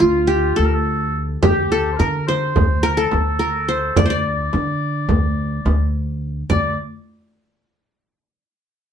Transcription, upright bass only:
0.02 0.53 D2 medium
0.58 1.34 D2 medium
1.44 1.94 D2 medium
2.00 2.50 D3 medium
2.57 3.07 D2 medium
3.13 3.88 D2 medium
3.97 4.47 D2 medium
4.53 5.04 D3 medium
5.09 5.59 D2 medium
5.65 6.41 D2 medium
6.50 6.76 D2 medium

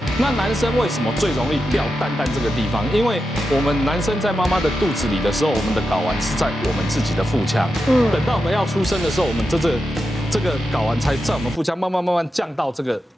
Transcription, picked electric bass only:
0.07 0.80 D1 loud
1.16 1.89 G1 medium
2.26 2.99 A#1 loud
3.34 4.07 A1 loud
4.46 4.82 D1 medium
5.00 5.36 D1 loud
5.54 5.91 D1 loud
6.09 6.46 F1 medium
6.64 7.37 A1 loud
7.75 8.48 C2 loud
8.84 9.91 D1 medium
9.96 11.02 A1 medium
11.06 11.55 A#1 medium

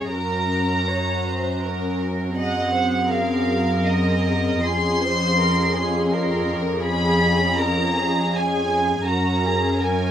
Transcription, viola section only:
0.00 0.10 C#4 soft
0.00 0.11 G#4 soft
0.12 2.33 C#4 soft
0.12 2.37 F#4 soft
2.36 3.86 C4 soft
2.36 3.83 G#4 soft
3.87 4.64 C4 soft
3.87 4.64 G#4 soft
4.67 6.84 C#4 soft
4.67 6.81 G#4 soft
6.85 8.30 C#4 soft
6.85 8.30 G#4 soft
8.33 9.05 C#4 soft
8.33 9.06 G#4 soft
9.06 10.11 C#4 soft
9.06 10.11 A#4 soft

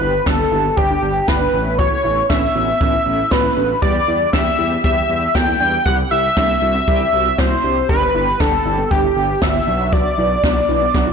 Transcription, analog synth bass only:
0.01 0.19 G1 loud
0.27 0.44 G1 medium
0.52 0.70 G1 loud
0.77 0.95 G1 loud
1.03 1.21 G1 medium
1.28 1.46 G1 loud
1.54 1.89 A1 loud
2.05 2.22 A1 loud
2.30 2.48 A1 loud
2.55 2.73 A1 loud
2.81 2.99 A1 loud
3.06 3.24 A1 medium
3.31 3.49 A1 loud
3.57 3.75 A1 loud
3.82 4.00 E2 medium
4.08 4.26 E2 loud
4.33 4.51 E2 loud
4.59 4.77 E2 medium
4.84 5.02 E2 loud
5.09 5.27 E2 loud
5.35 5.53 E2 loud
5.60 5.78 E2 loud
5.86 6.04 C2 loud
6.11 6.29 C2 loud
6.37 6.55 C2 loud
6.62 6.80 C2 loud
6.88 7.05 C2 loud
7.13 7.31 C2 loud
7.38 7.56 C2 medium
7.64 7.82 C2 loud
7.89 8.07 G1 medium
8.15 8.32 G1 loud
8.40 8.58 G1 loud
8.65 8.83 G1 loud
8.91 9.09 G1 loud
9.16 9.34 G1 loud
9.42 9.60 G1 loud
9.67 10.03 B1 loud
10.18 10.36 B1 loud
10.44 10.61 B1 loud
10.69 10.87 B1 loud
10.94 11.12 B1 loud

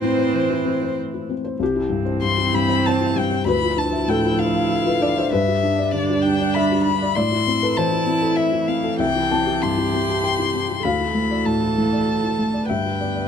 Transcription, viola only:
0.00 1.29 E3 medium
1.62 3.44 C4 medium
3.48 5.28 E4 medium
5.31 7.12 D4 medium
7.17 8.95 E4 medium
8.99 10.79 G4 medium
10.83 12.65 A4 medium
12.69 13.28 B4 medium

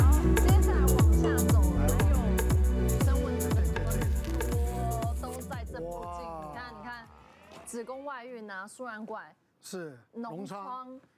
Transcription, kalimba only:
0.23 0.31 E4 medium
0.37 0.47 F#4 loud
0.62 0.72 F#4 medium
0.74 0.87 B3 medium
0.88 0.98 A4 medium
1.13 1.23 F#4 medium
1.24 1.37 A4 loud
1.38 1.48 F#3 medium
1.88 1.99 B4 medium
2.00 2.12 A3 loud
2.14 2.24 F#3 medium
2.39 2.50 B4 medium
2.50 2.63 F#4 medium
3.90 4.00 A3 medium
4.27 4.34 E4 medium
4.40 4.51 F#4 loud
4.66 4.76 F#4 medium
4.77 4.90 B3 medium
4.91 5.02 A4 medium
5.16 5.26 F#4 medium
5.27 5.40 A4 medium
5.41 5.52 F#3 medium
5.92 6.03 B4 medium
6.03 6.16 A3 medium
6.17 6.27 F#3 medium
6.42 6.53 B4 medium
6.53 6.66 F#4 medium
7.54 7.67 F#4 medium
7.68 7.74 B3 medium
7.79 7.92 B3 medium
7.93 8.04 B3 medium

